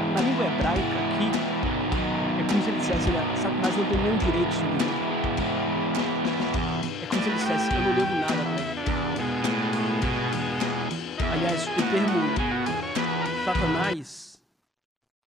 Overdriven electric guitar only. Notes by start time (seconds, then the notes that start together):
Already playing: E3 G#3 B3 E4
0.17 E3 G#3 B3 E4
0.48 E3 G#3 B3 E4
0.76 E3 G#3 B3 E4
1.35 E3 G#3 B3 E4
1.63 B2 D#3 F#3 B3 D#4
1.92 B2 D#3 F#3 B3 D#4
2.51 B2 D#3 F#3 B3 D#4
2.80 B2 D#3 F#3 B3 D#4
3.08 B2 D#3 F#3 B3 D#4
3.66 B2 D#3 F#3 B3 D#4
3.93 B2 D#3 F#3 B3
3.97 D#4
4.22 E3 G#3 B3 E4
4.80 E3 G#3 B3 E4
5.09 E3 G#3 B3 E4
5.39 E3 G#3 B3 E4
5.97 E3 G#3 B3 E4
6.26 E3 G#3 B3 E4
6.56 E2
6.83 E2
7.14 A2
7.71 B2
8.02 E2
8.30 E2
8.59 E2
8.87 E2
9.16 E2
9.44 A2
10.03 B2
10.34 E2
10.62 E2
10.90 E2
11.20 E2
11.49 E2
11.79 A2
12.38 B2
12.68 E2
12.96 E2
13.27 E2
13.55 E2
13.85 E2